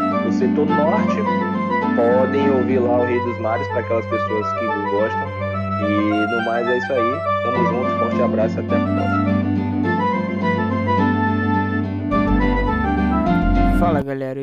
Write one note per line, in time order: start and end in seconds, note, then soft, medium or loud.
0.00 2.95 G2 medium
0.00 0.10 B3 soft
0.00 0.10 D4 soft
0.00 0.12 E5 medium
0.11 0.26 G3 medium
0.11 0.27 A3 medium
0.11 0.26 B3 medium
0.11 0.24 D4 medium
0.11 0.27 D5 medium
0.25 0.38 A3 soft
0.25 0.39 B3 medium
0.25 0.39 D4 medium
0.39 0.55 G3 medium
0.39 0.55 A3 medium
0.39 0.54 B3 medium
0.39 0.53 D4 medium
0.54 0.67 A3 soft
0.54 0.68 B3 soft
0.54 0.67 D4 medium
0.68 0.83 F3 medium
0.68 0.84 A3 medium
0.68 0.84 C4 medium
0.68 0.82 F4 medium
0.68 0.83 A4 loud
0.84 0.95 A3 soft
0.84 0.96 C4 soft
0.84 0.96 F4 soft
0.84 0.98 B4 medium
0.96 1.12 F3 medium
0.96 1.12 A3 medium
0.96 1.11 C4 medium
0.96 1.10 F4 medium
0.96 1.09 C5 medium
1.08 1.25 F4 soft
1.08 1.12 D5 medium
1.13 1.24 A3 soft
1.13 1.25 C4 soft
1.13 1.25 C5 medium
1.25 1.41 F3 medium
1.25 1.41 A3 medium
1.25 1.40 C4 medium
1.25 1.39 F4 medium
1.25 1.42 B4 medium
1.40 1.52 A3 soft
1.40 1.53 C4 medium
1.40 1.53 F4 soft
1.40 1.54 A4 medium
1.52 1.68 F3 medium
1.52 1.69 A3 medium
1.52 1.69 C4 medium
1.52 1.68 F4 medium
1.52 1.70 C5 medium
1.69 1.80 A3 soft
1.69 1.82 C4 soft
1.69 1.82 F4 soft
1.69 1.83 B4 medium
1.81 1.97 G3 medium
1.81 1.97 A3 medium
1.81 1.96 B3 loud
1.81 1.95 D4 medium
1.81 2.64 A4 medium
1.97 2.10 A3 soft
1.97 2.10 B3 soft
1.97 2.10 D4 soft
2.10 2.26 G3 medium
2.10 2.26 A3 medium
2.10 2.25 B3 medium
2.10 2.24 D4 medium
2.26 2.38 A3 soft
2.26 2.38 B3 soft
2.26 2.39 D4 soft
2.39 2.55 G3 medium
2.39 2.55 A3 medium
2.39 2.55 B3 medium
2.39 2.53 D4 medium
2.54 2.68 A3 soft
2.54 2.68 B3 medium
2.54 2.67 D4 medium
2.68 2.84 G3 medium
2.68 2.84 A3 medium
2.68 2.84 B3 medium
2.68 2.83 D4 medium
2.84 2.98 A3 soft
2.84 2.97 B3 soft
2.84 2.96 D4 medium
2.96 7.54 G2 medium
2.96 3.14 A4 medium
3.13 3.24 B4 medium
3.25 3.40 C5 medium
3.41 3.54 C5 medium
3.54 3.70 B4 medium
3.70 3.83 A4 medium
3.82 3.96 C5 medium
3.97 4.11 C5 medium
4.12 4.26 D5 medium
4.28 4.39 B4 medium
4.41 4.56 E5 medium
4.56 4.69 D5 medium
4.69 4.85 A4 medium
4.85 4.98 B4 medium
4.98 5.24 A4 medium
5.26 5.42 C5 medium
5.41 5.54 D5 medium
5.54 5.68 E5 medium
5.70 5.82 E5 medium
5.82 5.99 D5 medium
5.98 6.12 C5 medium
6.12 6.25 F5 medium
6.26 6.39 F5 medium
6.39 6.56 G5 medium
6.55 6.68 E5 medium
6.67 6.82 A5 medium
6.83 6.97 G5 medium
6.96 7.13 D5 medium
7.13 7.25 E5 medium
7.26 7.55 D5 medium
7.54 12.11 G2 medium
7.54 7.71 F3 medium
7.54 7.71 A3 medium
7.54 7.70 C4 medium
7.54 7.69 F4 medium
7.54 7.66 B4 medium
7.65 7.83 C5 medium
7.65 7.70 D5 soft
7.70 7.83 A3 soft
7.70 7.84 C4 soft
7.70 7.83 F4 medium
7.82 7.99 F3 medium
7.82 8.00 A3 medium
7.82 7.99 C4 medium
7.82 7.98 F4 medium
7.82 7.96 D5 medium
7.98 8.11 A3 soft
7.98 8.12 C4 soft
7.98 8.12 F4 soft
7.98 8.12 D5 medium
8.11 8.27 F3 medium
8.11 8.28 A3 medium
8.11 8.27 C4 medium
8.11 8.27 F4 medium
8.11 8.26 C5 medium
8.28 8.39 A3 soft
8.28 8.39 C4 soft
8.28 8.41 F4 medium
8.39 8.56 F3 medium
8.39 8.56 A3 medium
8.39 8.55 C4 medium
8.39 8.54 F4 medium
8.55 8.68 A3 medium
8.55 8.69 C4 soft
8.55 8.69 F4 medium
8.68 8.84 G3 medium
8.68 8.85 A3 medium
8.68 8.85 B3 medium
8.68 8.83 D4 medium
8.68 8.84 D5 medium
8.84 8.97 A3 soft
8.84 8.97 B3 soft
8.84 8.97 D4 soft
8.84 8.98 E5 medium
8.97 9.13 G3 medium
8.97 9.14 A3 medium
8.97 9.13 B3 medium
8.97 9.12 D4 medium
8.97 9.14 F5 medium
9.12 9.26 A3 soft
9.12 9.27 B3 soft
9.12 9.26 D4 medium
9.12 9.26 E5 medium
9.26 9.42 G3 medium
9.26 9.43 A3 medium
9.26 9.42 B3 medium
9.26 9.41 D4 medium
9.26 9.41 D5 medium
9.42 9.55 A3 soft
9.42 9.56 B3 medium
9.42 9.55 D4 medium
9.55 9.71 G3 medium
9.55 9.71 A3 medium
9.55 9.71 B3 medium
9.55 9.70 D4 medium
9.71 9.83 A3 soft
9.71 9.84 B3 medium
9.71 9.84 D4 medium
9.83 9.99 F3 medium
9.83 10.00 A3 medium
9.83 10.00 C4 medium
9.83 9.98 F4 medium
9.83 10.00 A4 medium
9.99 10.12 A3 soft
9.99 10.13 C4 soft
9.99 10.12 F4 medium
9.99 10.12 B4 medium
10.12 10.28 F3 medium
10.12 10.28 A3 medium
10.12 10.28 C4 medium
10.12 10.27 F4 medium
10.12 10.27 C5 medium
10.28 10.40 A3 soft
10.28 10.40 C4 soft
10.28 10.41 F4 medium
10.28 10.36 C5 medium
10.37 10.56 F3 medium
10.37 10.56 A3 medium
10.37 10.41 C5 medium
10.41 10.56 C4 medium
10.41 10.54 F4 medium
10.41 10.58 B4 medium
10.56 10.69 A3 soft
10.56 10.70 C4 medium
10.56 10.69 F4 soft
10.56 10.69 A4 medium
10.69 10.85 F3 medium
10.69 10.85 A3 medium
10.69 10.84 C4 medium
10.69 10.83 F4 medium
10.69 10.86 C5 medium
10.84 10.96 A3 soft
10.84 10.98 C4 soft
10.84 10.97 F4 soft
10.84 10.99 B4 medium
10.97 11.13 G3 medium
10.97 11.13 A3 medium
10.97 11.12 B3 medium
10.97 11.11 D4 medium
10.97 11.80 A4 medium
11.12 11.25 A3 soft
11.12 11.26 B3 soft
11.12 11.26 D4 medium
11.25 11.42 G3 medium
11.25 11.42 A3 medium
11.25 11.41 B3 medium
11.25 11.40 D4 medium
11.41 11.53 A3 soft
11.41 11.54 B3 soft
11.41 11.54 D4 medium
11.54 11.70 G3 medium
11.54 11.70 A3 medium
11.54 11.69 B3 medium
11.54 11.68 D4 medium
11.69 11.82 A3 medium
11.69 11.83 B3 medium
11.69 11.83 D4 medium
11.83 11.99 G3 medium
11.83 11.99 A3 medium
11.83 11.99 B3 medium
11.83 11.97 D4 medium
11.98 12.12 A3 soft
11.98 12.12 B3 soft
11.98 12.12 D4 medium
12.11 12.25 G1 medium
12.11 14.02 G2 medium
12.11 12.28 G3 medium
12.11 12.28 A3 medium
12.11 12.27 B3 medium
12.11 12.26 D4 medium
12.11 12.26 D5 medium
12.26 12.62 G1 medium
12.26 12.39 A3 soft
12.26 12.40 B3 soft
12.26 12.40 D4 soft
12.26 12.39 A4 medium
12.40 12.56 G3 medium
12.40 12.56 A3 medium
12.40 12.55 B3 medium
12.40 12.54 D4 medium
12.40 12.53 B4 medium
12.55 12.68 A3 soft
12.55 12.69 B3 soft
12.55 12.68 D4 soft
12.55 12.69 B4 medium
12.68 13.17 D2 medium
12.68 12.84 G3 medium
12.68 12.85 A3 soft
12.68 12.84 B3 medium
12.68 12.83 D4 medium
12.68 12.84 A4 medium
12.84 12.96 A3 soft
12.84 12.97 B3 soft
12.84 12.97 D4 medium
12.84 12.95 G4 medium
12.97 13.13 G3 medium
12.97 13.13 A3 medium
12.97 13.13 B3 medium
12.97 13.12 D4 medium
12.97 13.13 G4 medium
13.12 13.27 B3 soft
13.12 13.26 D4 medium
13.12 13.26 E4 medium
13.16 13.26 A3 soft
13.26 13.39 F1 medium
13.26 13.42 F2 medium
13.26 13.42 D3 medium
13.26 13.42 F3 medium
13.26 13.42 A3 medium
13.26 13.42 C4 medium
13.26 13.40 D4 medium
13.26 13.79 F4 medium
13.41 13.77 F1 medium
13.41 13.54 F3 soft
13.41 13.54 A3 medium
13.41 13.54 C4 soft
13.41 13.54 D4 medium
13.54 13.70 F2 medium
13.54 13.70 D3 medium
13.54 13.71 F3 medium
13.54 13.70 A3 medium
13.54 13.71 C4 medium
13.54 13.69 D4 medium
13.71 13.82 F3 soft
13.71 13.84 A3 medium
13.71 13.83 C4 soft
13.71 13.83 D4 medium
13.83 14.02 A1 medium
13.83 13.99 F3 medium
13.83 13.98 A3 medium
13.83 13.99 C4 medium
13.83 13.97 D4 medium
13.98 14.02 D4 medium